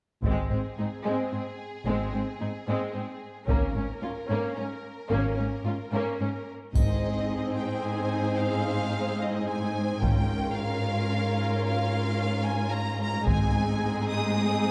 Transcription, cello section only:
0.23 G#2
0.51 G#2
0.78 G#2
1.06 G#2
1.33 G#2
1.86 G#2
2.13 G#2
2.41 G#2
2.67 G#2
2.93 G#2
3.48 G#2
3.74 G#2
4.01 G#2
4.30 G#2
4.57 G#2
5.11 G#2
5.38 G#2
5.64 G#2
5.92 G#2
6.20 G#2
6.74 G#2
10.03 G#2
13.25 G#2

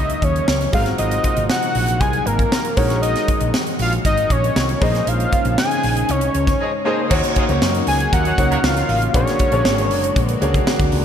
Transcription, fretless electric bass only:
Already playing: C#2
0.22 D#2
0.48 C#2
0.73 G#1
0.99 G#1
1.37 G#1
1.75 A#1
2.01 C2
2.26 G#1
2.78 A#1
3.41 A#1
3.79 A#1
4.05 G#1
4.30 A#1
4.56 C2
4.82 A#1
5.07 A#1
5.45 A#1
5.84 A#1
6.09 C2
6.35 C#2
7.11 D#2
7.49 C#2
7.62 F#2
7.87 C#2
8.13 D#2
8.38 C#2
8.63 C#2
8.89 A1
9.14 A#1
9.52 A#1
9.65 G#1
9.91 F#1
10.16 A#1
10.41 C#2
10.80 D2
10.93 C#2

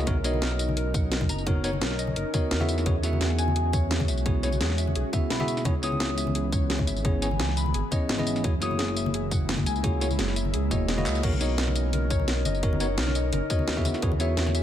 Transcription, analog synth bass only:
0.07 B1
0.42 B1
1.29 F#1
1.81 B1
2.16 F#1
2.51 E2
2.86 E2
3.21 E2
4.08 B1
4.61 E2
4.96 B1
5.31 B1
5.65 C#2
6.00 C#2
6.87 G#1
7.40 C#2
7.74 G#1
8.09 G#1
8.44 F#1
8.79 F#1
9.66 C#2
10.19 F#1
10.54 C#2
10.71 E1
11.06 C#2
11.23 B1
11.58 B1
12.46 F#1
12.98 B1
13.33 F#1
13.68 D#2
13.85 E2
14.03 E2
14.37 E2

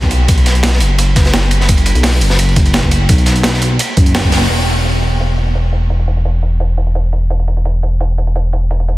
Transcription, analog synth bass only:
Already playing: B1
0.81 F#1
1.95 B1
2.21 F#1
3.09 B1
3.97 F#1
4.32 F#1
4.50 E1

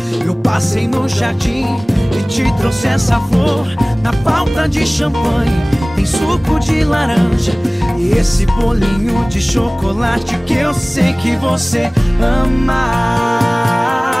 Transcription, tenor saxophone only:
1.97 A#4
2.12 B4
2.29 A#4
2.63 B4
4.12 G4
4.46 A#4
5.14 A#4
5.46 G4
6.14 G4

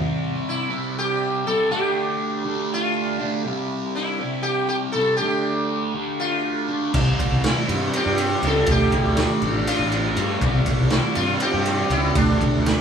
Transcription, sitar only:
0.49 E4
0.99 G4
1.47 A4
1.71 G4
2.74 F4
3.95 E4
4.43 G4
4.69 G4
4.92 A4
5.17 G4
6.20 F4
7.46 E4
7.96 G4
8.47 A4
8.71 G4
9.67 F4
10.91 E4
11.15 F4
11.42 G4
11.92 E4
12.17 D4

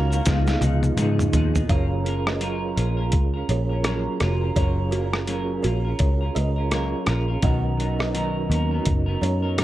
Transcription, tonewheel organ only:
Already playing: C#4 D#4 F#4 A#4
0.25 B3 D#4 F4
0.30 G#4
1.67 C#4 F4 A#4
1.73 G#4
7.40 C#4 D#4 F#4
7.46 A#4

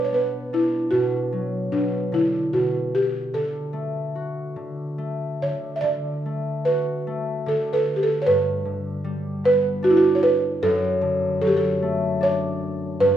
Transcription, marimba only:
0.05 C#5
0.14 B4
0.54 E4
0.91 F#4
1.72 D4
2.14 E4
2.53 F#4
2.95 G4
3.34 A4
5.42 C#5
5.76 E5
5.81 D5
6.65 B4
7.48 A4
7.73 A4 B4
7.96 G4
8.03 A4
8.22 C#5
8.27 B4
9.45 B4
9.84 F#4
9.90 E4
9.97 F#4
10.15 C#5
10.23 B4
10.63 A4
11.42 A4
11.47 G4
11.57 A4
12.23 C#5
13.00 B4

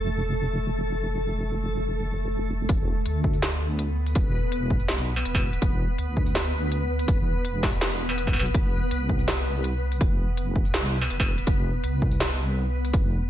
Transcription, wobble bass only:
Already playing: F1
2.69 E1
3.06 D2
4.16 E1
4.89 B1
5.25 E1
5.62 E1
5.98 D2
7.08 E1
7.81 E1
8.36 B1
8.54 F1
8.91 C2
10.01 F1
10.74 C2
11.11 F1
11.47 F1
11.84 C2
12.94 F1

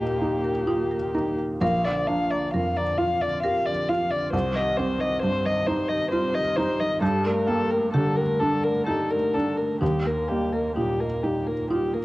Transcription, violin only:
Already playing: G4
1.62 F5
1.84 D5
2.07 F5
2.30 D5
2.54 F5
2.77 D5
2.98 F5
3.21 D5
3.43 F5
3.66 D5
3.89 F5
4.11 D5
4.33 C5
4.55 D#5
4.77 C5
5.00 D#5
5.22 C5
5.46 D#5
5.66 C5
5.88 D#5
6.11 C5
6.34 D#5
6.56 C5
6.80 D#5
7.02 A4
7.25 A#4
7.47 A4
7.70 A#4
7.93 A4
8.16 A#4
8.40 A4
8.64 A#4
8.87 A4
9.11 A#4
9.34 A4
9.57 A#4
9.81 G4
10.06 A#4
10.28 G4
10.52 A#4
10.76 G4
11.00 A#4
11.23 G4
11.47 A#4
11.71 G4
11.94 A#4

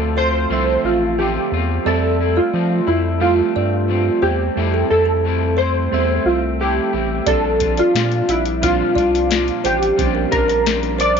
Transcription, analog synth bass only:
Already playing: D2
0.50 C2
0.84 A1
1.52 E2
1.86 F2
2.54 F3
2.88 F2
3.56 G2
4.22 E2
4.57 F2
4.91 F2
5.93 E2
6.25 C2
6.94 A1
7.27 A#1
7.95 A#2
8.29 A#1
8.96 C2
9.65 A1
9.99 A#1
10.33 A#1

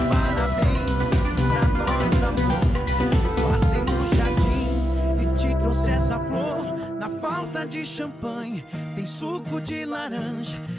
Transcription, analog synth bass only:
0.37 C2
0.87 C2
1.37 C2
1.87 C2
2.37 C2
2.87 C2
3.37 C2
3.87 C2
4.37 C2

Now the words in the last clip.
Parabéns pra nós, amor. Eu passei no jardim e te trouxe essa flor. Na falta de champanhe, tem suco de laranja.